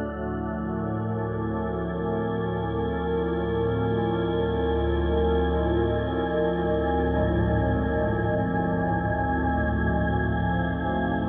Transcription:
Already playing: synth drone D2 A2
0.05 analog synth pad F3, synth texture G#5
0.51 analog synth pad A#4
1.30 analog synth pad C4
2.55 analog synth pad F4
3.72 analog synth pad D#5
7.16 church bells G#2
9.95 analog synth pad F5
10.32 analog synth pad C5
10.49 analog synth pad D#4

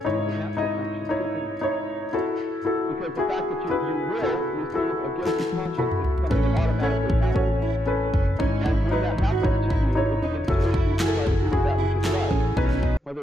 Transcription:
0.05 grand piano G#2 D#4 E4 C#5
0.57 grand piano D#4 E4 D#5
1.09 grand piano D#4 E4 C#5
1.61 grand piano D#4 E4 C#5
2.13 grand piano E4 F#4 A4
2.65 grand piano E4 F#4 A4
3.17 grand piano E4 F#4 G#4
3.70 grand piano E4 F#4 B4
4.22 grand piano E4 F#4 A4
4.74 grand piano E4 F#4 A4
5.25 grand piano E4 F#4 A4, snare
5.40 snare
5.53 high tom
5.65 high tom
5.78 grand piano E4 F#4 A4 B5, mid tom
5.91 mid tom
6.04 floor tom
6.18 floor tom
6.30 fingered electric bass A1, grand piano A2 C#4 A4 B4, steel-string acoustic guitar C#4, kick
6.57 steel-string acoustic guitar E4, kick
6.82 grand piano C#4 A4 C#5, steel-string acoustic guitar E4
7.10 fingered electric bass A1, kick
7.23 steel-string acoustic guitar F#4
7.34 fingered electric bass A1, grand piano C#4 A4 C#5, kick
7.62 steel-string acoustic guitar E4
7.86 grand piano C#4 A4 B4
8.14 fingered electric bass F#1, steel-string acoustic guitar C#4, kick
8.39 fingered electric bass G#1, grand piano G#2 D#4 E4 C#5, steel-string acoustic guitar C#4, kick
8.66 steel-string acoustic guitar E4, kick
8.91 grand piano D#4 E4 B4, steel-string acoustic guitar E4
9.18 fingered electric bass G#1, kick
9.31 steel-string acoustic guitar F#4
9.43 fingered electric bass G#1, grand piano D#4 E4 C#5, kick
9.70 steel-string acoustic guitar E4, kick
9.95 grand piano D#4 E4 C#5
10.22 fingered electric bass E1, steel-string acoustic guitar D#4
10.48 fingered electric bass F#1, steel-string acoustic guitar C#4, grand piano E4 F#4 A4, kick
10.61 snare
10.74 steel-string acoustic guitar E4, kick
10.99 grand piano E4 F#4 G#4, steel-string acoustic guitar E4, snare, clap
11.08 grand piano A4
11.27 fingered electric bass F#1, kick
11.39 steel-string acoustic guitar F#4
11.51 fingered electric bass F#1, grand piano E4 F#4 G#4, kick
11.78 steel-string acoustic guitar E4
12.04 grand piano E4 F#4 A4, snare, clap
12.30 fingered electric bass A1, steel-string acoustic guitar C#4, kick
12.56 fingered electric bass B1, grand piano B2 C#4 D#4 B4, steel-string acoustic guitar C#4, kick
12.70 snare
12.83 steel-string acoustic guitar D#4, kick

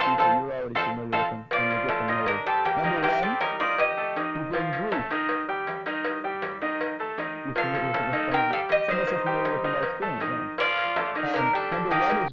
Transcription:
0.00 upright bass F2, grand piano C4 F4 A4, cuban tres C5 F5 A5
0.18 upright bass F2, grand piano C4 F4 A4, trumpet A4, cuban tres C5 F5 A5, low bongo, high conga
0.75 upright bass F2, grand piano C4 F4 A4, trumpet A4, cuban tres C5 F5 A5, low bongo, high conga
1.12 upright bass F2, grand piano C4 F4 A4, trumpet A4, cuban tres C5 F5 A5, low bongo, high conga
1.51 upright bass A#1, grand piano F3 F4 F5, trumpet F4, cuban tres D5, cowbell, high conga
1.70 cowbell, high conga
1.79 upright bass F2
1.89 grand piano A3 A4 A5, cowbell, high conga
1.99 upright bass A#1
2.08 grand piano D#3 D#4 D#5, cowbell, high conga
2.26 upright bass D#2, trumpet D4, cuban tres A#4, cowbell, high conga
2.46 upright bass D#2, grand piano G3 G4 G5, trumpet C4, cuban tres A4, high conga
2.65 trumpet A#3, cuban tres G4, cowbell, high conga
2.84 upright bass D2, grand piano D#3 D#4 D#5, cowbell, high conga
3.03 upright bass C2, trumpet A#3, cuban tres G4, cowbell, high conga
3.22 grand piano G3 G4 G5, trumpet C4, cuban tres A4, high conga
3.31 upright bass G2
3.41 trumpet D#4, cuban tres A#4, cowbell, high conga
3.50 upright bass C2
3.59 grand piano D#3 D#4 D#5, trumpet F4, cuban tres D5, low conga
3.78 upright bass F2, trumpet G4, cuban tres D#5, cowbell, high conga
3.97 upright bass F2, grand piano A3 A4 A5, high conga
4.16 grand piano D#3 D#4 D#5, cowbell, high conga
4.35 upright bass F2, high conga
4.53 upright bass A#1, grand piano F3 F4 F5, cowbell, high conga
4.73 cowbell, high conga
4.82 upright bass F2
4.92 grand piano A3 A4 A5, cowbell, high conga
5.01 upright bass A#1
5.11 grand piano D#3 D#4 D#5, cowbell, high conga
5.29 upright bass D#2, cowbell, high conga
5.48 upright bass D#2, grand piano G3 G4 G5, high conga
5.67 cowbell, high conga
5.86 upright bass G2, grand piano D#3 D#4 D#5, cowbell, high conga
6.05 upright bass C2, cowbell, high conga
6.24 grand piano G3 G4 G5, high conga
6.33 upright bass G2
6.42 cowbell, high conga
6.51 upright bass C2
6.61 grand piano D#3 D#4 D#5, low conga
6.79 upright bass F2, cowbell, high conga
6.99 upright bass D#2, grand piano A3 A4 A5, high conga
7.17 upright bass D2, grand piano D#3 D#4 D#5, cowbell, high conga
7.36 upright bass C2
7.55 upright bass A#1, grand piano F3 F4 F5, trumpet A4, cuban tres F5, cowbell, high conga
7.75 cowbell, high conga
7.84 upright bass F2
7.94 grand piano A3 A4 A5, cowbell, high conga
8.03 upright bass D2
8.13 grand piano D#3 D#4 D#5, cowbell, high conga
8.31 upright bass D#2, trumpet A#4, cuban tres G5, cowbell, high conga
8.50 upright bass D#2, grand piano G3 G4 G5, trumpet A4, cuban tres F5, high conga
8.69 trumpet G4, cuban tres D#5, cowbell, high conga
8.88 upright bass D2, grand piano D#3 D#4 D#5, trumpet D#4, cuban tres C5, cowbell, high conga
9.07 upright bass C2, cowbell, high conga
9.26 grand piano G3 G4 G5, high conga
9.35 upright bass G2
9.45 cowbell, high conga
9.54 upright bass C2
9.64 grand piano D#3 D#4 D#5, low conga
9.83 upright bass F2, cowbell, high conga
10.02 upright bass F2, grand piano A3 A4 A5, high conga
10.20 grand piano D#3 D#4 D#5, cowbell, high conga
10.39 upright bass F2
10.58 upright bass A#1, grand piano F3 F4 F5, trumpet F4, cuban tres D5, cowbell, high conga
10.78 cowbell, high conga
10.86 upright bass F2
10.96 grand piano A3 A4 A5, cowbell, high conga
11.05 upright bass A#1
11.15 grand piano D#3 D#4 D#5, cowbell
11.33 upright bass D#2, trumpet D4, cuban tres A#4, cowbell, high conga
11.52 upright bass D#2, grand piano G3 G4 G5, trumpet D4, cuban tres A4, high conga
11.72 cowbell, high conga
11.90 upright bass G2, grand piano D#3 D#4 D#5, trumpet A#3, cuban tres G4, cowbell, high conga
12.09 upright bass C2, cowbell, high conga

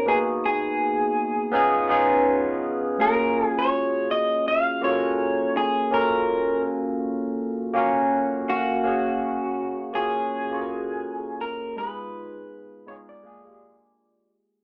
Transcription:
0.06 tine electric piano A#3 B3 D#4 F#4 G#4, clean electric guitar G#4
0.46 clean electric guitar G#4
1.52 tine electric piano B3 C#4 D#4 F4 G#4
1.88 tine electric piano B3 C#4 D#4 F4 G#4
2.98 tine electric piano A3 C#4 F4 F#4 G#4, clean electric guitar A#4
3.04 tine electric piano A#3
3.46 clean electric guitar G#4
3.59 clean electric guitar C#5
4.11 clean electric guitar D#5
4.48 clean electric guitar F5
4.81 tine electric piano A#3 C#4 F4 F#4 A4, clean electric guitar C#5
4.91 tine electric piano A#4
5.57 clean electric guitar G#4
5.91 tine electric piano A#3 C#4 F4 F#4, clean electric guitar A#4
5.95 tine electric piano A4
6.01 tine electric piano A#4
7.73 tine electric piano A#3 C#4 F#4 F5 G#5
7.78 tine electric piano A#4
8.12 tine electric piano F#5
8.49 clean electric guitar F#4, tine electric piano F5
8.83 tine electric piano A#3 C#4 F#4 G#4 F5
9.93 tine electric piano A#3 C#4 F4 F#4, clean electric guitar G#4
9.97 tine electric piano G#4
10.51 tine electric piano A#3 C#4 F4 F#4 A4
10.61 tine electric piano A#4
11.41 clean electric guitar A#4
11.76 tine electric piano G#3 B3 D#4 F4 G4, clean electric guitar B4
11.87 tine electric piano G#4
12.86 tine electric piano G#3 B3 D#4 F4 G#4, clean electric guitar C#5
13.09 clean electric guitar D5
13.23 tine electric piano G#3 A#3 D4 F4 G#4
13.44 tine electric piano G#3 A#3 D4 F4 G4
13.54 tine electric piano G#4

